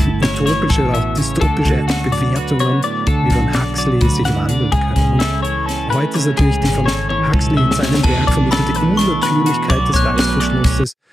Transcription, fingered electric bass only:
0.00 0.66 G1 medium
0.70 1.37 A1 medium
1.42 1.63 D2 medium
1.65 2.56 D2 medium
3.07 3.29 D2 medium
3.31 3.98 B1 medium
4.02 4.69 D2 medium
4.72 4.94 C#2 medium
4.96 5.87 C#2 medium
6.39 6.61 C#2 medium
6.62 7.29 G#1 medium
7.33 8.00 C#2 medium
8.04 8.26 E2 medium
8.28 9.18 B1 medium
9.70 9.92 B1 medium
9.94 10.60 B1 medium
10.64 10.84 B1 medium

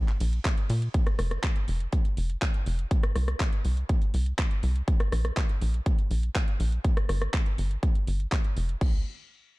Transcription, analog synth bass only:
0.21 0.40 A#1 medium
0.70 0.89 A#2 loud
1.19 1.38 F1 medium
1.68 1.87 F1 medium
2.17 2.36 F1 medium
2.66 2.86 F1 medium
3.16 3.35 C2 loud
3.65 3.84 C2 medium
4.14 4.33 C2 medium
4.63 4.82 C2 loud
5.12 5.32 A#1 medium
5.62 5.81 A#1 medium
6.11 6.30 A#1 medium
6.60 6.79 A#1 medium
7.09 7.28 G1 loud
7.58 7.78 G1 medium
8.07 8.27 G1 medium
8.57 8.76 F1 medium
8.81 9.04 C2 medium

